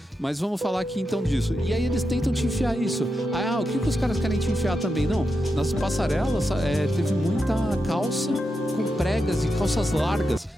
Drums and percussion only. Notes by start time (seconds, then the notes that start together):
0.62 cabasa
0.80 cabasa
0.94 cabasa
1.12 cabasa
1.27 cabasa
1.45 cabasa
1.59 cabasa
1.77 cabasa
1.91 cabasa
2.09 cabasa
2.23 cabasa
2.41 cabasa
2.55 cabasa
2.73 cabasa
2.87 cabasa
3.05 cabasa
3.19 cabasa
3.37 cabasa
3.51 cabasa
3.70 cabasa
3.84 cabasa
4.02 cabasa
4.16 cabasa
4.34 cabasa
4.49 cabasa
4.67 cabasa
4.81 cabasa
4.99 cabasa
5.13 cabasa
5.32 cabasa
5.46 cabasa
5.64 cabasa
5.78 cabasa
5.96 cabasa
6.10 cabasa
6.28 cabasa
6.42 cabasa
6.61 cabasa
6.75 cabasa
6.93 cabasa
7.07 cabasa
7.25 cabasa
7.39 cabasa
7.57 cabasa
7.72 cabasa
7.89 cabasa
8.03 cabasa
8.22 cabasa
8.36 cabasa
8.54 cabasa
8.69 cabasa
8.86 cabasa
9.01 cabasa
9.19 cabasa
9.33 cabasa
9.51 cabasa
9.65 cabasa
9.83 cabasa
9.97 cabasa
10.15 cabasa
10.29 cabasa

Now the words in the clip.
Mas vamos falar aqui então disso. E aí eles tentam te enfiar isso. Ah, o que, que os caras querem te enfiar também? Não, nas passarelas é, teve muita calça com pregas e calças largas.